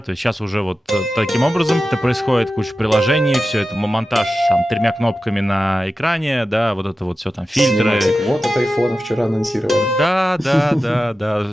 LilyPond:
\new Staff \with { instrumentName = "Twelve-string acoustic guitar" } { \time 4/4 \key f \minor \tempo 4 = 72 r4 c''8 bes'8 g'4. c''8 | ees''4 f''2 r4 | r4 c''8 bes'8 aes'4. c''8 | }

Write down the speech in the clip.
То есть сейчас уже вот э, таким образом это происходит, куча приложений, все это монтаж там тремя кнопками на экране, да, вот это вот все там, фильтры. Cinematic вот от айфона вчера анонсировали. Да, да, да, да.